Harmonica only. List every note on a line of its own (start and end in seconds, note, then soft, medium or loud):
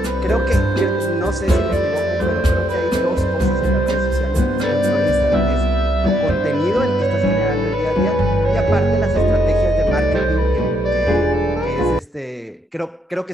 0.06 0.32 B4 medium
0.31 1.25 C5 medium
1.50 1.57 B4 medium
1.50 1.58 C#5 medium
1.50 1.75 E5 medium
1.73 2.23 D5 medium
2.21 2.69 C5 medium
2.69 3.20 B4 medium
3.19 4.61 C5 medium
4.63 4.71 A4 medium
4.63 4.72 B4 medium
4.63 5.37 D5 loud
5.35 6.08 E5 loud
6.06 6.31 D5 medium
6.30 6.55 C5 medium
6.54 7.04 B4 medium
7.03 7.51 C#5 medium
7.50 7.76 A4 medium
7.75 8.47 B4 medium
8.45 9.19 C#5 loud
9.17 9.92 D#5 medium
9.91 10.13 D5 medium
10.15 10.23 G4 medium
10.15 10.23 A4 medium
10.15 10.39 C5 medium
10.38 10.71 B4 medium
10.85 11.35 D5 medium
11.34 11.56 A4 medium
11.56 11.99 B4 medium